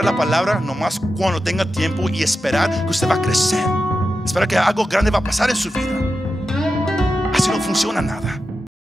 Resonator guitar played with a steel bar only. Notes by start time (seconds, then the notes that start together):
0.03 B3
1.77 C4
2.52 E4
3.02 F#4
3.52 F#4
5.76 C4
6.48 E4
6.87 G4
6.98 F#4
7.37 F#4
7.49 E4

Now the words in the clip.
a la palabra nomás cuando tenga tiempo y esperar que usted va a crecer. Esperar que algo grande va a pasar en su vida. Así no funciona nada.